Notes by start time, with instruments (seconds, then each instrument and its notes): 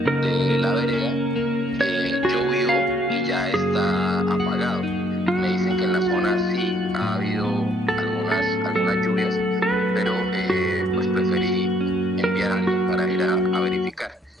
Already playing: clean electric guitar A#3 D#4 F#4
0.05 clean electric guitar C#3, electric slide guitar A#4
0.49 clean electric guitar A#3
0.93 clean electric guitar C#4
1.36 clean electric guitar A#3
1.79 clean electric guitar C#4, electric slide guitar C#5
2.23 electric slide guitar F#4, clean electric guitar G#4
2.67 clean electric guitar C#4, electric slide guitar F5
3.10 clean electric guitar A#3
3.53 clean electric guitar F#2, electric slide guitar G#4
3.96 clean electric guitar A#3
4.40 clean electric guitar F#4
4.83 clean electric guitar D#4
5.27 clean electric guitar F#3, electric slide guitar F#4
5.71 clean electric guitar F#4
6.10 clean electric guitar D#4, electric slide guitar F4
6.58 clean electric guitar F#4
7.01 clean electric guitar A2
7.44 clean electric guitar B3
7.88 clean electric guitar F#4, electric slide guitar A4
8.31 clean electric guitar C#4, electric slide guitar A4
8.75 clean electric guitar F#3, electric slide guitar A4
9.18 clean electric guitar F#4
9.62 clean electric guitar C#4, electric slide guitar B4
10.06 clean electric guitar F#4
10.50 clean electric guitar F#2, electric slide guitar F#4
10.93 clean electric guitar A#3
11.37 clean electric guitar F#4
11.81 clean electric guitar C#4
12.23 clean electric guitar F#3, electric slide guitar A#4
12.67 clean electric guitar F#4, electric slide guitar F#4
13.10 clean electric guitar C#4
13.53 clean electric guitar F#4